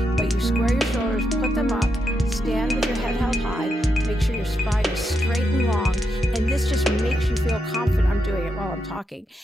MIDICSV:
0, 0, Header, 1, 5, 480
1, 0, Start_track
1, 0, Tempo, 504202
1, 1733, Time_signature, 4, 2, 24, 8
1, 8552, End_track
2, 0, Start_track
2, 0, Title_t, "Ambient pad"
2, 0, Program_c, 0, 92
2, 0, Note_on_c, 0, 56, 85
2, 0, Note_on_c, 0, 58, 73
2, 0, Note_on_c, 0, 61, 92
2, 1713, Note_off_c, 0, 56, 0
2, 1713, Note_off_c, 0, 58, 0
2, 1713, Note_off_c, 0, 61, 0
2, 1731, Note_on_c, 0, 67, 80
2, 1732, Note_on_c, 0, 53, 83
2, 1732, Note_on_c, 0, 63, 75
2, 1732, Note_on_c, 0, 68, 94
2, 3632, Note_off_c, 0, 67, 0
2, 3633, Note_off_c, 0, 53, 0
2, 3633, Note_off_c, 0, 63, 0
2, 3633, Note_off_c, 0, 68, 0
2, 3653, Note_on_c, 0, 66, 78
2, 3654, Note_on_c, 0, 56, 86
2, 3654, Note_on_c, 0, 70, 81
2, 3654, Note_on_c, 0, 71, 92
2, 5554, Note_off_c, 0, 56, 0
2, 5554, Note_off_c, 0, 66, 0
2, 5554, Note_off_c, 0, 70, 0
2, 5554, Note_off_c, 0, 71, 0
2, 5573, Note_on_c, 0, 51, 80
2, 5573, Note_on_c, 0, 66, 93
2, 5574, Note_on_c, 0, 61, 77
2, 5574, Note_on_c, 0, 65, 74
2, 7473, Note_off_c, 0, 51, 0
2, 7474, Note_off_c, 0, 61, 0
2, 7474, Note_off_c, 0, 65, 0
2, 7474, Note_off_c, 0, 66, 0
2, 8552, End_track
3, 0, Start_track
3, 0, Title_t, "Synth pluck"
3, 0, Program_c, 1, 84
3, 172, Note_on_c, 1, 63, 77
3, 257, Note_off_c, 1, 63, 0
3, 411, Note_on_c, 1, 58, 102
3, 463, Note_off_c, 1, 58, 0
3, 530, Note_on_c, 1, 58, 102
3, 645, Note_off_c, 1, 58, 0
3, 892, Note_on_c, 1, 58, 101
3, 978, Note_off_c, 1, 58, 0
3, 1252, Note_on_c, 1, 63, 81
3, 1338, Note_off_c, 1, 63, 0
3, 1492, Note_on_c, 1, 58, 100
3, 1543, Note_off_c, 1, 58, 0
3, 1611, Note_on_c, 1, 58, 100
3, 1726, Note_off_c, 1, 58, 0
3, 1971, Note_on_c, 1, 58, 96
3, 2057, Note_off_c, 1, 58, 0
3, 2332, Note_on_c, 1, 63, 77
3, 2417, Note_off_c, 1, 63, 0
3, 2571, Note_on_c, 1, 58, 99
3, 2623, Note_off_c, 1, 58, 0
3, 2691, Note_on_c, 1, 58, 96
3, 2805, Note_off_c, 1, 58, 0
3, 3051, Note_on_c, 1, 58, 105
3, 3137, Note_off_c, 1, 58, 0
3, 3411, Note_on_c, 1, 63, 77
3, 3497, Note_off_c, 1, 63, 0
3, 8552, End_track
4, 0, Start_track
4, 0, Title_t, "Sub bass"
4, 0, Program_c, 2, 38
4, 0, Note_on_c, 2, 34, 102
4, 946, Note_off_c, 2, 34, 0
4, 1012, Note_on_c, 2, 29, 87
4, 1666, Note_off_c, 2, 29, 0
4, 1732, Note_on_c, 2, 29, 87
4, 2146, Note_off_c, 2, 29, 0
4, 2213, Note_on_c, 2, 27, 90
4, 3346, Note_off_c, 2, 27, 0
4, 3652, Note_on_c, 2, 32, 94
4, 4786, Note_off_c, 2, 32, 0
4, 4853, Note_on_c, 2, 39, 85
4, 5506, Note_off_c, 2, 39, 0
4, 5573, Note_on_c, 2, 27, 88
4, 5986, Note_off_c, 2, 27, 0
4, 6054, Note_on_c, 2, 37, 87
4, 7187, Note_off_c, 2, 37, 0
4, 7492, Note_on_c, 2, 34, 99
4, 7715, Note_off_c, 2, 34, 0
4, 8552, End_track
5, 0, Start_track
5, 0, Title_t, "Drums"
5, 172, Note_on_c, 9, 36, 103
5, 172, Note_on_c, 9, 42, 37
5, 172, Note_on_c, 9, 75, 83
5, 267, Note_off_c, 9, 36, 0
5, 267, Note_off_c, 9, 42, 0
5, 267, Note_off_c, 9, 75, 0
5, 292, Note_on_c, 9, 42, 88
5, 387, Note_off_c, 9, 42, 0
5, 531, Note_on_c, 9, 75, 54
5, 626, Note_off_c, 9, 75, 0
5, 652, Note_on_c, 9, 36, 79
5, 652, Note_on_c, 9, 42, 52
5, 747, Note_off_c, 9, 36, 0
5, 747, Note_off_c, 9, 42, 0
5, 771, Note_on_c, 9, 38, 116
5, 771, Note_on_c, 9, 42, 79
5, 771, Note_on_c, 9, 75, 77
5, 867, Note_off_c, 9, 38, 0
5, 867, Note_off_c, 9, 42, 0
5, 867, Note_off_c, 9, 75, 0
5, 892, Note_on_c, 9, 42, 56
5, 987, Note_off_c, 9, 42, 0
5, 1132, Note_on_c, 9, 75, 54
5, 1227, Note_off_c, 9, 75, 0
5, 1252, Note_on_c, 9, 42, 85
5, 1347, Note_off_c, 9, 42, 0
5, 1371, Note_on_c, 9, 75, 76
5, 1467, Note_off_c, 9, 75, 0
5, 1612, Note_on_c, 9, 42, 36
5, 1707, Note_off_c, 9, 42, 0
5, 1731, Note_on_c, 9, 36, 118
5, 1732, Note_on_c, 9, 42, 80
5, 1732, Note_on_c, 9, 75, 50
5, 1827, Note_off_c, 9, 36, 0
5, 1827, Note_off_c, 9, 42, 0
5, 1827, Note_off_c, 9, 75, 0
5, 1851, Note_on_c, 9, 42, 41
5, 1947, Note_off_c, 9, 42, 0
5, 1971, Note_on_c, 9, 75, 80
5, 2066, Note_off_c, 9, 75, 0
5, 2091, Note_on_c, 9, 36, 112
5, 2092, Note_on_c, 9, 42, 39
5, 2187, Note_off_c, 9, 36, 0
5, 2188, Note_off_c, 9, 42, 0
5, 2212, Note_on_c, 9, 42, 83
5, 2307, Note_off_c, 9, 42, 0
5, 2573, Note_on_c, 9, 42, 55
5, 2573, Note_on_c, 9, 75, 80
5, 2668, Note_off_c, 9, 42, 0
5, 2668, Note_off_c, 9, 75, 0
5, 2692, Note_on_c, 9, 38, 117
5, 2692, Note_on_c, 9, 42, 84
5, 2787, Note_off_c, 9, 38, 0
5, 2787, Note_off_c, 9, 42, 0
5, 2812, Note_on_c, 9, 42, 56
5, 2907, Note_off_c, 9, 42, 0
5, 2932, Note_on_c, 9, 75, 53
5, 3028, Note_off_c, 9, 75, 0
5, 3051, Note_on_c, 9, 36, 86
5, 3147, Note_off_c, 9, 36, 0
5, 3172, Note_on_c, 9, 42, 84
5, 3172, Note_on_c, 9, 75, 80
5, 3267, Note_off_c, 9, 42, 0
5, 3267, Note_off_c, 9, 75, 0
5, 3533, Note_on_c, 9, 75, 52
5, 3628, Note_off_c, 9, 75, 0
5, 3652, Note_on_c, 9, 36, 116
5, 3653, Note_on_c, 9, 42, 78
5, 3747, Note_off_c, 9, 36, 0
5, 3748, Note_off_c, 9, 42, 0
5, 3773, Note_on_c, 9, 42, 18
5, 3773, Note_on_c, 9, 75, 80
5, 3813, Note_off_c, 9, 42, 0
5, 3813, Note_on_c, 9, 42, 24
5, 3853, Note_off_c, 9, 42, 0
5, 3853, Note_on_c, 9, 42, 31
5, 3868, Note_off_c, 9, 75, 0
5, 3948, Note_off_c, 9, 42, 0
5, 4012, Note_on_c, 9, 36, 113
5, 4013, Note_on_c, 9, 42, 38
5, 4107, Note_off_c, 9, 36, 0
5, 4108, Note_off_c, 9, 42, 0
5, 4132, Note_on_c, 9, 75, 52
5, 4227, Note_off_c, 9, 75, 0
5, 4372, Note_on_c, 9, 75, 76
5, 4468, Note_off_c, 9, 75, 0
5, 4492, Note_on_c, 9, 36, 88
5, 4492, Note_on_c, 9, 42, 54
5, 4587, Note_off_c, 9, 36, 0
5, 4587, Note_off_c, 9, 42, 0
5, 4612, Note_on_c, 9, 38, 122
5, 4612, Note_on_c, 9, 42, 80
5, 4708, Note_off_c, 9, 38, 0
5, 4708, Note_off_c, 9, 42, 0
5, 4733, Note_on_c, 9, 42, 24
5, 4733, Note_on_c, 9, 75, 51
5, 4762, Note_off_c, 9, 42, 0
5, 4762, Note_on_c, 9, 42, 28
5, 4793, Note_off_c, 9, 42, 0
5, 4793, Note_on_c, 9, 42, 31
5, 4822, Note_off_c, 9, 42, 0
5, 4822, Note_on_c, 9, 42, 35
5, 4828, Note_off_c, 9, 75, 0
5, 4852, Note_off_c, 9, 42, 0
5, 4852, Note_on_c, 9, 42, 37
5, 4882, Note_off_c, 9, 42, 0
5, 4882, Note_on_c, 9, 42, 42
5, 4912, Note_off_c, 9, 42, 0
5, 4912, Note_on_c, 9, 42, 45
5, 4941, Note_off_c, 9, 42, 0
5, 4941, Note_on_c, 9, 42, 47
5, 4972, Note_on_c, 9, 75, 80
5, 5037, Note_off_c, 9, 42, 0
5, 5067, Note_off_c, 9, 75, 0
5, 5092, Note_on_c, 9, 42, 81
5, 5187, Note_off_c, 9, 42, 0
5, 5332, Note_on_c, 9, 75, 50
5, 5427, Note_off_c, 9, 75, 0
5, 5452, Note_on_c, 9, 42, 36
5, 5548, Note_off_c, 9, 42, 0
5, 5572, Note_on_c, 9, 36, 118
5, 5572, Note_on_c, 9, 42, 34
5, 5572, Note_on_c, 9, 75, 72
5, 5652, Note_off_c, 9, 42, 0
5, 5652, Note_on_c, 9, 42, 45
5, 5667, Note_off_c, 9, 75, 0
5, 5668, Note_off_c, 9, 36, 0
5, 5692, Note_off_c, 9, 42, 0
5, 5692, Note_on_c, 9, 42, 39
5, 5733, Note_off_c, 9, 42, 0
5, 5733, Note_on_c, 9, 42, 60
5, 5828, Note_off_c, 9, 42, 0
5, 5932, Note_on_c, 9, 36, 109
5, 5932, Note_on_c, 9, 42, 37
5, 5932, Note_on_c, 9, 75, 48
5, 6027, Note_off_c, 9, 36, 0
5, 6027, Note_off_c, 9, 42, 0
5, 6027, Note_off_c, 9, 75, 0
5, 6051, Note_on_c, 9, 42, 80
5, 6146, Note_off_c, 9, 42, 0
5, 6172, Note_on_c, 9, 75, 72
5, 6267, Note_off_c, 9, 75, 0
5, 6413, Note_on_c, 9, 42, 52
5, 6508, Note_off_c, 9, 42, 0
5, 6533, Note_on_c, 9, 38, 124
5, 6533, Note_on_c, 9, 42, 76
5, 6533, Note_on_c, 9, 75, 49
5, 6628, Note_off_c, 9, 38, 0
5, 6628, Note_off_c, 9, 42, 0
5, 6628, Note_off_c, 9, 75, 0
5, 6653, Note_on_c, 9, 42, 52
5, 6748, Note_off_c, 9, 42, 0
5, 6772, Note_on_c, 9, 75, 77
5, 6867, Note_off_c, 9, 75, 0
5, 6892, Note_on_c, 9, 36, 84
5, 6987, Note_off_c, 9, 36, 0
5, 7012, Note_on_c, 9, 42, 79
5, 7108, Note_off_c, 9, 42, 0
5, 7132, Note_on_c, 9, 42, 35
5, 7132, Note_on_c, 9, 75, 49
5, 7227, Note_off_c, 9, 42, 0
5, 7227, Note_off_c, 9, 75, 0
5, 7372, Note_on_c, 9, 42, 34
5, 7372, Note_on_c, 9, 75, 72
5, 7467, Note_off_c, 9, 42, 0
5, 7467, Note_off_c, 9, 75, 0
5, 7492, Note_on_c, 9, 36, 104
5, 7492, Note_on_c, 9, 43, 97
5, 7587, Note_off_c, 9, 36, 0
5, 7587, Note_off_c, 9, 43, 0
5, 8552, End_track
0, 0, End_of_file